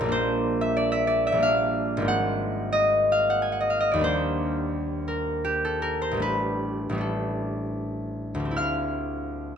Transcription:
Already playing: C#4 A#4 E5
0.01 A#1 G3
0.06 A#3 D4
0.12 C5
0.61 E5
0.77 D5
0.92 E5
1.07 D5
1.27 E5
1.32 A#1 G3
1.37 A#3 D4
1.43 F5
1.97 G#1 G#3
2.02 A#3 C4
2.08 F#5
2.73 D#5
3.12 F5
3.30 F#5
3.42 G#5
3.52 F#5
3.60 D#5
3.70 F5
3.80 D#5
3.92 D#2 D5
3.96 G3 A#3
4.01 D4 C5
5.08 A#4
5.45 G4
5.65 A4
5.82 A#4
6.02 C5
6.11 A1 G3
6.17 A3 D4
6.22 B4
6.89 A1 G3
6.95 A3 D4
7.01 A4
8.35 D2
8.40 G3
8.45 C4
8.51 E4
8.56 F5 F6

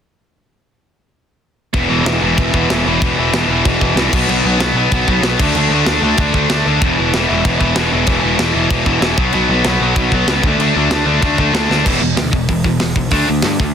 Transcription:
1.73 E1 E2 B2 E3, kick, crash
1.89 E1 E2 B2 E3
2.05 E1 E2 B2 E3, snare, crash
2.21 E1 E2 B2 E3
2.38 E1 E2 B2 E3, kick, crash
2.53 E1 E2 B2 E3, kick
2.70 E1 E2 B2 E3, snare, crash
2.86 E1 E2 B2 E3
3.02 E1 E2 B2 E3, kick, crash
3.17 E1 E2 B2 E3
3.33 E1 E2 B2 E3, snare, crash
3.48 E1 E2 B2 E3
3.65 E1 E2 B2 E3, kick, crash
3.81 E1 E2 B2 E3, kick
3.94 C2 E2, snare, crash
3.99 B2 E3
4.12 B1 B2 F#3 B3, kick, crash
4.28 B1 B2 F#3 B3, crash
4.44 B1 B2 F#3 B3
4.58 B1 F#3 B3, snare, crash
4.63 B2
4.74 B1 B2 F#3 B3
4.91 B1 B2 F#3 B3, kick, crash
5.07 B1 B2 F#3 B3, kick
5.22 B1 B2 F#3 B3, snare, crash
5.39 D2 D3 A3 D4, kick, crash
5.54 D2 D3 A3 D4, crash
5.70 D2 D3 D4
5.74 A3
5.86 D2 D3 A3 D4, snare, crash
6.02 D2 D3 A3 D4
6.18 D2 D3 A3 D4, kick, crash
6.34 D2 D3 A3 D4, kick
6.50 D2 D3 A3 D4, snare, crash
6.66 D2 D3 A3 D4
6.81 E1 E2 B2 E3, kick, crash
6.98 E1 E2 B2 E3
7.13 E1 E2 B2 E3, snare, crash
7.29 E1 E2 B2 E3
7.45 E1 E2 B2 E3, kick, crash
7.59 E1 E2 B2 E3, kick
7.75 E1 E2 B2 E3, snare, crash
7.93 E1 E2 B2 E3
8.07 E1 E2 B2 E3, kick, crash
8.23 E1 E2 B2 E3
8.39 E1 E2 B2 E3, snare, crash
8.54 E1 E2 B2 E3
8.70 E1 E2 B2 E3, kick, crash
8.86 E1 E2 B2 E3, kick
9.01 E1 E2 B2 E3, snare, crash
9.17 B1 B2 F#3 B3, kick
9.33 B1 B2 F#3 B3, crash
9.49 B1 B2 F#3 B3
9.64 B1 B2 F#3 B3, snare, crash
9.80 B1 B2 F#3 B3
9.96 B1 B2 F#3 B3, kick, crash
10.12 B1 B2 F#3 B3, kick
10.27 C#2 B3, snare, crash
10.31 B2 F#3
10.43 D2 D3 A3, kick
10.47 D4
10.58 D2 D3 A3 D4, crash
10.76 D2 D3 A3 D4
10.91 D2 D3 A3 D4, snare, crash
11.06 D2 D3 A3 D4
11.22 D2 D3 A3 D4, kick, crash
11.38 D2 D3 A3 D4, kick
11.53 D2 D3 A3 D4, snare, crash
11.70 D2 D3 A3 D4, snare
11.85 E1 E2 B2 E3, kick, crash
12.00 E1 E2 B2
12.17 D2 E2 B2, snare, open hi-hat
12.32 E1 E2 B2, kick
12.49 E1 E2 B2, kick, open hi-hat
12.64 E1 E2 B2, kick
12.80 E1 E2 B2, snare, open hi-hat
12.96 B1 E2 B2, kick
13.11 D2 D3 A3 D4, kick, open hi-hat
13.28 D2 D3 A3
13.42 G2 D3 A3, snare, open hi-hat
13.60 D2 D3 A3, kick

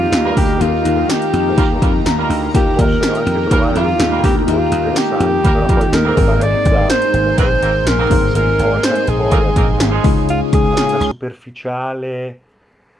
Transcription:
Already playing: D#3 A#3 D#4 F4 G4 A#4 F5 A#5
0.12 D#2, snare, closed hi-hat, tambourine
0.24 G3 A#3 F4 A#4
0.37 D2 G4, kick, open hi-hat
0.60 D#2 D#3 A#3 D#4 F4 G4 A#4, closed hi-hat
0.85 D#2, closed hi-hat
1.08 D#3 A#3 D#4 G4, snare, closed hi-hat, tambourine
1.22 closed hi-hat
1.33 F2, closed hi-hat
1.56 D#2 D#3 G3 A#3 F4 A#4, kick, closed hi-hat
1.63 D#4
1.82 F2 G3 A#3 F4 A#4, kick, closed hi-hat
2.05 D#2 A#5, snare, closed hi-hat, tambourine
2.18 G3 A#3 F4 A#4
2.30 D2, open hi-hat
2.54 D#2 D#3 A#3 D#4 F4 G4 A#4 G5, kick, closed hi-hat
2.79 D#2 A#4, kick, closed hi-hat
3.02 D#3 A#3 D#4, snare, closed hi-hat, tambourine
3.15 closed hi-hat
3.26 F2, closed hi-hat
3.49 D#2 D#3 G3 A#3 F4 A#4, kick, closed hi-hat
3.56 D#4
3.75 F2 G3 A#3 F4 A#4, closed hi-hat
4.00 D#2, snare, closed hi-hat, tambourine
4.11 G3 A#3 F4 A#4
4.24 D2 G4, kick, open hi-hat
4.46 D#2 D#3 A#3 D#4 F4 G4 A#4, closed hi-hat
4.72 D#2, closed hi-hat
4.95 D#3 A#3 D#4 G4, snare, closed hi-hat, tambourine
5.20 F2, closed hi-hat
5.44 D#2 D#3 G3 A#3 D#4 F4 A#4, kick, closed hi-hat
5.69 F2 G3 A#3 F4 A#4, kick, closed hi-hat
5.81 closed hi-hat
5.92 D#2 A#4, snare, closed hi-hat, tambourine
6.05 D#3 A#3 C4 A#4
6.16 G#1 G#2 G#3 A#3 C4 D#4 G#4 A#4 G#5 C6, kick, open hi-hat
6.41 D5, closed hi-hat
6.65 G#1, kick, closed hi-hat
6.89 G#3 D#4 G#4 C5, snare, closed hi-hat, tambourine
7.02 closed hi-hat
7.14 G#1, closed hi-hat
7.36 A#1 D#3 G#3 A#3 C4 D#4 A#4 C5, kick, closed hi-hat
7.43 G#4
7.62 G#1 D#3 A#3 C4 A#4, closed hi-hat
7.87 A#1 A#4, snare, closed hi-hat, tambourine
7.99 D#3 A#3 C4 A#4
8.10 G1 G#2 A#3 C4 D#4 G#4 C5, kick, open hi-hat
8.35 G#1 G#3 D#4 G#4 A#4, closed hi-hat
8.59 G#1, closed hi-hat
8.83 G#3 D#4 G#4 C5, snare, closed hi-hat, tambourine
8.96 closed hi-hat
9.07 A#1 G#4, closed hi-hat
9.31 G#1 D#3 G#3 A#3 C4 D#4 G#4 A#4, kick, closed hi-hat
9.56 A#1 D#3 A#3 C4 A#4, kick, closed hi-hat
9.80 G#1, snare, closed hi-hat, tambourine
9.92 F3 G#3 D#4 G#4
10.03 C#2 C#3 G#3 C#4 D#4 F4 G#4 C#5 F5 D#6, kick, open hi-hat
10.29 F4, closed hi-hat
10.53 C#2 G#4, kick, closed hi-hat
10.76 C#3 G#3 C#4, snare, closed hi-hat, tambourine
10.89 closed hi-hat
11.01 C#2, closed hi-hat

